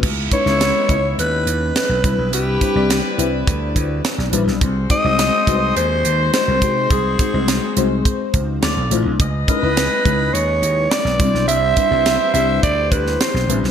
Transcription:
<<
  \new Staff \with { instrumentName = "Alto saxophone" } { \time 4/4 \key cis \minor \tempo 4 = 105 r8 cis''4. b'4 b'4 | g'2 r2 | r8 dis''4. bis'4 bis'4 | gis'2 r2 |
r8 b'4. cis''4 d''4 | e''4. e''8 d''8 b'8 c''8. r16 | }
  \new Staff \with { instrumentName = "Horn section" } { \time 4/4 \key cis \minor <gis b e'>2. r8 <e' g' b'>8~ | <e' g' b'>2.~ <e' g' b'>8 r8 | <fis' gis' bis'>1~ | <fis' gis' bis'>2~ <fis' gis' bis'>8 r8 <f' a' d''>8 r8 |
<gis' b' dis''>2. r8 <e' g' c''>8~ | <e' g' c''>2.~ <e' g' c''>8 r8 | }
  \new Staff \with { instrumentName = "FM electric piano" } { \time 4/4 \key cis \minor r8 <gis cis' dis' e' b'>16 <gis cis' e' cis'' dis''>8. <gis cis' e' b' dis''>4.~ <gis cis' e' b' dis''>16 r16 <g c' d' e' b'>8~ | <g c' d' e' b'>16 r16 <g c' d' e' c''>16 <g c' d' e' d''>8. <g c' d' e' b'>4.~ <g c' d' e' b'>16 r16 <g c' d' e' b'>8 | r8 <gis bis dis' fis' bis'>16 <gis bis dis' fis' dis''>8. <gis bis dis' fis' b' bis'>4.~ <gis bis dis' fis' b' bis'>16 r16 <gis bis dis' fis' gis'>8~ | <gis bis dis' fis' gis'>16 r16 <gis bis dis' fis' bis'>16 <gis bis dis' fis' bis'>8. <gis bis dis' fis' bis'>4. r8 <a d' e' f' c''>8 |
r8 <gis cis' dis' e' b'>16 <gis cis' dis' e' b'>8. <gis cis' dis' e' b'>4.~ <gis cis' dis' e' b'>16 r16 <g c' d' e' c''>8~ | <g c' d' e' c''>16 r16 <g c' d' e' b'>16 <g c' d' e' c''>8. <g c' d' e' g'>4.~ <g c' d' e' g'>16 r16 <g c' d' e' b'>8 | }
  \new Staff \with { instrumentName = "Slap bass" } { \clef bass \time 4/4 \key cis \minor cis,8 r16 cis,8 r16 cis,8 dis,8 dis,8 r16 b,,16 c,16 b,,16 | c,8 r16 c,8 r16 c,8 d,8 d,8 r16 b,,16 a,,16 b,,16 | bis,,8 r16 bis,,8 r16 bis,,8 dis,8 dis,8 r16 bis,,16 bis,8 | bis,,8 r16 bis,,8 r16 bis,,8 r8 cis,8 d,16 b,,16 a,,16 b,,16 |
cis,8 r16 cis,8 r16 cis,8 dis,8 dis,8 r16 b,,16 c,16 b,,16 | c,8 r16 c,8 r16 c,8 d,8 d,8 r16 b,,16 a,,16 b,,16 | }
  \new DrumStaff \with { instrumentName = "Drums" } \drummode { \time 4/4 <cymc bd>8 <hh bd>16 sn16 <hh sn>8 <hh bd>8 hh8 hh8 <hh sn>8 <hh bd>8 | hh8 <hh bd>8 <hh sn>8 hh8 <hh bd>8 <hh bd>8 <hh sn>16 sn16 hh16 sn16 | <hh bd>8 <hh bd>8 <hh sn>8 <hh bd>8 hh8 hh8 <hh sn>8 <hh bd>8 | <hh bd>8 <hh bd>8 <hh sn>8 hh8 <hh bd>8 <hh bd>8 <hh sn>8 hh8 |
<hh bd>8 <hh bd>8 <hh sn>8 <hh bd>8 hh8 hh8 <hh sn>16 sn16 <hh bd>16 sn16 | hh8 <hh bd>8 <hh sn>8 hh8 <hh bd>8 <hh bd>16 sn16 <hh sn>16 sn16 hh16 sn16 | }
>>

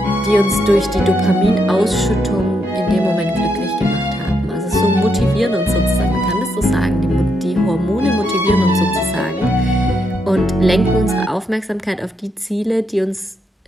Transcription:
<<
  \new Staff \with { instrumentName = "Violin section" } { \time 2/4 \key b \major \tempo 4 = 128 cis'''4. cis''8 | fis''4 \tuplet 3/2 { dis''4 cis''8 } | b'4 r8 dis''8 | \key e \major e''4 gis''8 gis''8 |
eis''4 r4 | a''8 fis''8 cis''8 dis''8~ | dis''8. fis''16 b''8. r16 | r2 |
r4 gis''8 cis'''8 | b''8 a''8 e''8 cis''8 | fis''4. r8 | r4 fis''8 gis''8 | }
  \new Staff \with { instrumentName = "Harp" } { \time 2/4 \key b \major gis8 eis'8 cis'8 gis'8 | fis8 dis'8 ais8 fis'8 | gis8 dis'8 b8 gis'8 | \key e \major r2 |
r2 | r2 | r2 | r2 |
r2 | r2 | r2 | fis8 e'8 a8 fis'8 | }
  \new Staff \with { instrumentName = "Nylon-string guitar" } { \time 2/4 \key b \major <cis gis cis' eis' gis'>4 <gis cis' eis' gis'>8 <cis' eis' gis'>8 | <fis b dis' b'>4 <fis cis' e' ais'>4 | <b, dis fis b dis' gis'>4 <fis b dis' gis'>8 <fis b dis' gis'>8 | \key e \major <e gis b e' gis'>4 <gis b e' gis'>8 <b e' gis'>8 |
<cis gis b eis' gis'>4 <gis b eis' gis'>8 <b eis' gis'>8 | <fis cis' fis' a'>4 <fis cis' fis' a'>8 <cis' fis' a'>8 | <b, dis fis b dis' b'>4 <fis b dis' b'>4 | <gis, dis fis bis dis' gis'>4 <fis bis dis' gis'>4 |
<cis gis cis' e' gis'>4 <gis cis' e' gis'>8 <cis' e' gis'>8 | <fis cis' e' a'>4 <fis cis' e' a'>8 <cis' e' a'>8 | <b, dis fis b dis' b'>4 <fis b dis' b'>4 | <fis cis' e' a'>4 <fis cis' e' a'>4 | }
  \new Staff \with { instrumentName = "Upright bass" } { \clef bass \time 2/4 \key b \major cis,4 gis,,4 | fis,4 fis,4 | b,,4 fis,4 | \key e \major e,4 b,,8 r8 |
cis,4 cis,8 r8 | fis,4 cis,8 r8 | b,,4 a,,8 r8 | gis,,4 bis,,8 r8 |
cis,4 e,8 r8 | fis,4 cis,8 r8 | b,,4 gis,8 fis,8 | fis,,4 b,,8 r8 | }
>>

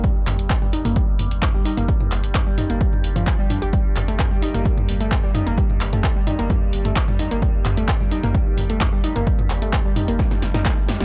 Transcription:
<<
  \new Staff \with { instrumentName = "Synth arpeggio sound" } { \time 4/4 \key ees \lydian \tempo 4 = 130 g16 r4 g16 ees'16 bes16 g16 r4 g16 ees'16 bes16 | g16 r4 g16 ees'16 bes16 g16 r8 f16 r16 g16 d'16 g'16 | g16 r8 a16 r16 g16 ees'16 bes16 g16 r8 a16 r16 g16 ees'16 bes16 | g16 r8 a16 r16 g16 ees'16 bes16 g16 r8 a16 r16 g16 ees'16 bes16 |
g16 r8 a16 r16 g16 ees'16 bes16 g16 r8 a16 r16 g16 ees'16 bes16 | g16 r8 a16 r16 g16 ees'16 bes16 g16 r8 ees'16 a16 r8 g16 | }
  \new Staff \with { instrumentName = "Synth drone" } { \clef bass \time 4/4 \key ees \lydian <g, g>1~ | <g, g>1~ | <g, g>1~ | <g, g>1~ |
<g, g>1~ | <g, g>1 | }
  \new Staff \with { instrumentName = "Sub bass" } { \clef bass \time 4/4 \key ees \lydian r16 g,,16 g,,16 g,,16 r16 g,,16 r16 g,,16 r16 g,,16 g,,16 g,,16 r16 g,,16 r16 g,,16 | r16 g,,16 g,,16 g,,16 r16 g,,16 r16 g,,16 r16 g,,16 g,,16 g,,16 r16 g,,16 r16 g,,16 | r16 g,,16 g,,16 g,,16 r16 g,,16 r16 g,,16 r16 g,,16 g,,16 g,,16 r16 g,,16 r16 g,,16 | r16 g,,16 g,,16 g,,16 r16 g,,16 r16 g,,16 r16 g,,16 g,,16 g,,16 r16 g,,16 r16 g,,16 |
r16 g,,16 g,,16 g,,16 r16 g,,16 r16 g,,16 r16 g,,16 g,,16 g,,16 r16 g,,16 r16 g,,16 | r16 g,,16 g,,16 g,,16 r16 g,,16 r16 g,,16 r16 g,,16 g,,16 g,,16 r16 g,,16 r16 g,,16 | }
  \new DrumStaff \with { instrumentName = "Drums" } \drummode { \time 4/4 <hh bd toml>8 <hc hho toml>16 hh16 <hc hh bd>16 toml16 hho16 <hho toml>16 <hh bd>8 <hho toml>16 hh16 <hc hh bd toml>8 hho16 <hh toml>16 | <hh bd>16 toml16 <hc hho>16 hh16 <hc hh bd toml>8 <hho toml>16 hh16 <hh bd>16 toml16 hho16 <hh toml>16 <hc hh bd>8 <hho toml>16 hh16 | <hh bd>8 <hc hho toml>16 hh16 <hc hh bd toml>8 hho16 <hho toml>16 <hh bd>16 toml16 hho16 hh16 <hc hh bd toml>8 <hho toml>16 hh16 | <hh bd>16 toml16 <hc hho>16 <hh toml>16 <hc hh bd>8 <hho toml>16 hh16 <hh bd toml>8 hho16 <hh toml>16 <hc hh bd>16 toml16 hho16 hh16 |
<hh bd toml>8 <hc hho toml>16 hh16 <hc hh bd>16 toml16 hho16 <hho toml>16 <hh bd>8 <hho toml>16 hh16 <hc hh bd toml>8 hho16 <hh toml>16 | <hh bd>16 toml16 <hc hho>16 hh16 <hc hh bd toml>8 <hho toml>16 hho16 <hh bd sn>16 <sn toml>16 <hho sn>16 <hh sn toml>16 <hc hh bd sn>8 <hho sn toml>16 <hh sn>16 | }
>>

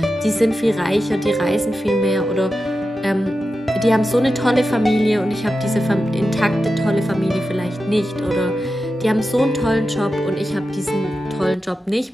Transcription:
\new Staff \with { instrumentName = "Nylon-string guitar" } { \time 3/4 \key g \major \tempo 4 = 98 << { d''2 c''4 | b'4 d''4 r4 | e''4. d''8 fis''4 | e''4. d''8 e''4 |
d''4. b'4. | b'4 a'4 a'4 | } \\ { g,16 d'16 g16 g'16 d16 d'16 g16 g'8 d'16 g16 g'16 | b,16 d'16 g16 g'16 b16 d'16 g16 g'8 d'16 g16 g'16 | b,16 d'16 g16 g'16 b16 d'16 g16 g'8 d'16 g16 g'16 | c16 a16 e16 e'16 e16 a16 e16 e'8 a16 e16 e'16 |
b,16 d'16 g16 g'16 b16 d'16 g16 g'16 c16 e'16 g16 g'16 | d16 g'16 g16 g'16 d'16 g'16 g16 g'16 d16 fis'16 a16 a'16 | } >> }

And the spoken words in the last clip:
die sind viel reicher, die reisen viel mehr oder ähm, die haben so eine tolle Familie und ich habe diese intakte, tolle Familie vielleicht nicht. Oder die haben so einen tollen Job und ich habe diesen tollen Job nicht.